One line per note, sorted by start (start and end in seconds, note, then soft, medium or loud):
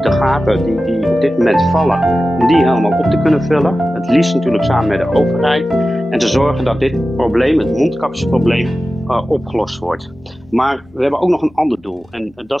0.06 0.54 C1 soft
0.06 0.54 C2 soft
0.06 0.80 D5 medium
0.54 1.01 E3 soft
0.54 1.01 C4 soft
0.54 1.02 A#4 soft
0.78 1.05 C5 medium
1.03 1.51 E3 soft
1.03 1.51 C4 soft
1.03 1.52 A#4 soft
1.03 1.43 D5 medium
1.41 1.55 C5 medium
1.53 2.02 F1 soft
1.53 2.02 F2 soft
1.53 1.91 A5 medium
1.91 2.04 G5 medium
2.02 2.51 F3 soft
2.02 2.51 C4 soft
2.02 2.51 A4 soft
2.02 2.41 F5 medium
2.41 2.54 A5 medium
2.54 3.01 F3 soft
2.54 3.02 C4 soft
2.54 3.02 A4 soft
2.54 2.93 G5 medium
2.92 3.05 F5 medium
3.04 3.54 D1 soft
3.04 3.54 D2 soft
3.04 3.81 E5 medium
3.56 4.05 F3 soft
3.56 4.05 C4 soft
3.56 4.06 A4 soft
3.80 4.08 F5 medium
4.08 4.57 F3 soft
4.08 4.56 C4 soft
4.08 4.57 A4 soft
4.08 4.47 E5 medium
4.47 4.60 D5 medium
4.59 5.11 A#0 soft
4.59 5.11 A#1 soft
4.59 4.98 E5 medium
4.97 5.11 D5 medium
5.12 5.66 F3 soft
5.12 5.67 A#3 soft
5.12 5.67 G4 soft
5.12 5.41 C5 medium
5.39 5.69 A#4 medium
5.70 6.26 F3 soft
5.70 6.27 A#3 soft
5.70 6.27 G4 soft
5.70 6.15 E5 medium
6.15 6.30 D5 soft
6.30 6.91 C1 soft
6.30 6.91 C2 soft
6.30 7.26 C5 soft
6.92 7.59 E3 soft
6.92 7.60 A#3 soft
6.92 7.60 G4 soft
7.25 7.62 A#4 soft
7.62 8.37 E3 soft
7.62 8.37 A#3 soft
7.62 8.37 G4 soft
7.62 8.23 C5 soft
8.16 11.82 F1 soft
8.20 11.87 C2 soft
8.20 8.40 A#4 soft
8.25 11.92 F3 soft
8.25 11.95 A3 soft
8.33 11.99 C4 soft
8.38 12.04 F4 soft
8.38 12.07 A4 soft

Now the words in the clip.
de gaten die, die op dit moment vallen, om die helemaal op te kunnen vullen. Het liefst natuurlijk samen met de overheid. En te zorgen dat dit probleem, het mondkapjesprobleem, uh, opgelost wordt. Maar we hebben ook nog een ander doel. En dat